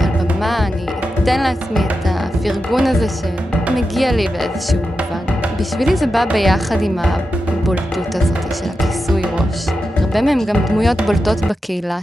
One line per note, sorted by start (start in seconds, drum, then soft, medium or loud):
0.00 bombo rim medium
0.00 bombo low loud
0.00 cowbell soft
0.00 djembe tone medium
0.00 low conga medium
0.14 bombo rim soft
0.14 cowbell soft
0.14 djembe slap soft
0.14 djembe tone medium
0.14 high conga soft
0.14 djembe bass medium
0.29 bombo rim soft
0.29 djembe slap soft
0.29 djembe slap medium
0.29 high conga soft
0.29 djembe bass medium
0.44 bombo rim medium
0.44 cowbell soft
0.44 high conga medium
0.44 djembe bass soft
0.59 bombo low medium
0.59 low conga medium
0.59 djembe bass soft
0.72 bombo rim soft
0.72 cowbell soft
0.72 high conga soft
0.72 djembe bass medium
0.88 bombo rim loud
0.88 djembe slap medium
0.88 high conga soft
1.02 bombo rim soft
1.02 cowbell soft
1.02 djembe slap medium
1.02 high conga medium
1.17 bombo low loud
1.17 cowbell medium
1.17 high conga soft
1.17 djembe tone medium
1.17 low conga medium
1.17 djembe bass medium
1.32 bombo rim medium
1.32 djembe slap medium
1.46 cowbell soft
1.46 djembe tone medium
1.61 djembe slap medium
1.61 high conga medium
1.75 bombo rim medium
1.75 bombo low medium
1.75 cowbell soft
1.75 djembe slap medium
1.75 low conga medium
1.90 cowbell soft
1.90 djembe slap medium
1.90 djembe tone medium
2.05 djembe tone medium
2.05 djembe bass medium
2.20 bombo rim medium
2.20 cowbell soft
2.20 djembe slap medium
2.20 high conga medium
2.34 bombo low medium
2.34 djembe tone medium
2.34 low conga medium
2.50 cowbell soft
2.50 djembe slap medium
2.64 bombo rim medium
2.64 djembe slap medium
2.78 bombo rim soft
2.78 cowbell soft
2.78 djembe slap soft
2.78 djembe slap medium
2.78 high conga medium
2.78 djembe tone medium
2.93 bombo low medium
2.93 cowbell medium
2.93 high conga soft
2.93 djembe tone medium
2.93 low conga medium
2.93 djembe bass medium
3.08 bombo rim medium
3.08 djembe slap soft
3.23 cowbell soft
3.23 djembe tone medium
3.38 djembe slap medium
3.38 high conga medium
3.53 bombo rim medium
3.53 bombo low medium
3.53 cowbell soft
3.53 djembe slap medium
3.53 low conga medium
3.67 cowbell soft
3.67 djembe slap loud
3.67 djembe tone medium
3.82 djembe tone medium
3.82 djembe bass medium
3.96 bombo rim medium
3.96 cowbell soft
3.96 djembe slap soft
3.96 high conga medium
4.10 bombo low medium
4.10 djembe tone medium
4.10 low conga medium
4.25 cowbell soft
4.25 djembe slap medium
4.40 bombo rim medium
4.40 djembe slap medium
4.54 bombo rim soft
4.54 cowbell soft
4.54 djembe slap soft
4.54 high conga medium
4.54 djembe tone medium
4.69 bombo low medium
4.69 cowbell medium
4.69 high conga soft
4.69 low conga medium
4.69 djembe bass medium
4.84 bombo rim medium
4.84 djembe slap medium
4.99 cowbell soft
4.99 djembe slap medium
5.14 high conga medium
5.28 bombo rim medium
5.28 bombo low loud
5.28 cowbell soft
5.28 djembe slap medium
5.28 low conga medium
5.42 cowbell soft
5.42 djembe slap medium
5.42 djembe tone medium
5.59 djembe bass medium
5.72 bombo rim medium
5.72 cowbell soft
5.72 djembe slap medium
5.72 high conga medium
5.86 bombo low medium
5.86 djembe slap medium
5.86 low conga medium
6.01 cowbell medium
6.16 bombo rim medium
6.16 djembe slap medium
6.30 bombo rim soft
6.30 cowbell soft
6.30 djembe slap medium
6.30 djembe slap soft
6.30 high conga medium
6.30 djembe tone medium
6.45 bombo rim soft
6.45 bombo low loud
6.45 cowbell medium
6.45 djembe tone medium
6.45 high conga soft
6.45 djembe bass medium
6.45 low conga medium
6.60 bombo rim medium
6.60 djembe slap medium
6.60 high conga soft
6.74 bombo rim soft
6.74 cowbell medium
6.74 djembe slap soft
6.74 djembe tone loud
6.90 djembe slap soft
6.90 high conga medium
7.03 bombo rim medium
7.03 bombo low medium
7.03 cowbell soft
7.03 djembe slap medium
7.03 djembe tone loud
7.19 cowbell soft
7.19 djembe tone medium
7.33 djembe tone loud
7.33 djembe bass medium
7.47 bombo rim medium
7.47 cowbell soft
7.47 djembe slap soft
7.47 djembe tone medium
7.47 high conga medium
7.62 bombo rim soft
7.62 bombo low medium
7.62 djembe slap soft
7.62 low conga medium
7.77 cowbell soft
7.77 djembe slap medium
7.77 djembe slap soft
7.92 bombo rim medium
7.92 djembe slap medium
8.06 bombo rim soft
8.06 cowbell soft
8.06 djembe tone medium
8.06 high conga medium
8.20 bombo low medium
8.20 cowbell medium
8.20 djembe tone loud
8.20 high conga soft
8.20 djembe bass medium
8.20 low conga medium
8.20 shekere medium
8.35 bombo rim medium
8.35 djembe slap medium
8.35 shekere soft
8.51 cowbell soft
8.51 djembe slap medium
8.65 high conga medium
8.65 shekere soft
8.79 bombo rim loud
8.79 bombo low loud
8.79 cowbell soft
8.79 djembe slap medium
8.79 djembe tone medium
8.79 low conga medium
8.94 djembe tone medium
9.08 djembe tone loud
9.08 djembe bass medium
9.08 shekere medium
9.23 bombo rim medium
9.23 cowbell soft
9.23 djembe slap medium
9.23 high conga medium
9.38 bombo low medium
9.38 djembe slap medium
9.38 low conga medium
9.38 shekere soft
9.53 cowbell soft
9.53 shekere soft
9.67 bombo rim loud
9.67 djembe slap medium
9.67 djembe tone medium
9.82 bombo rim soft
9.82 cowbell soft
9.82 djembe slap soft
9.82 djembe tone medium
9.82 high conga medium
9.82 shekere soft
9.96 bombo low loud
9.96 cowbell medium
9.96 high conga soft
9.96 djembe bass medium
9.96 low conga medium
9.96 shekere medium
10.11 bombo rim medium
10.11 djembe slap medium
10.11 shekere soft
10.26 cowbell soft
10.39 high conga medium
10.39 shekere soft
10.55 bombo rim loud
10.55 bombo low loud
10.55 cowbell soft
10.55 djembe slap medium
10.55 low conga medium
10.70 cowbell soft
10.70 djembe tone medium
10.84 djembe bass medium
10.84 shekere medium
10.99 bombo rim medium
10.99 cowbell soft
10.99 djembe slap loud
10.99 high conga medium
11.13 bombo low medium
11.13 djembe tone medium
11.13 low conga medium
11.13 shekere soft
11.28 cowbell soft
11.28 djembe tone medium
11.28 shekere soft
11.42 bombo rim medium
11.42 djembe slap medium
11.42 djembe tone medium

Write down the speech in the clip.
על במה, אני אתן לעצמי את הפרגון הזה שמגיע לי באיזשהו מובן. בשבילי זה בא ביחד עם הבולטות הזאת של הכיסוי ראש. הרבה מהם גם דמויות בולטות בקהילה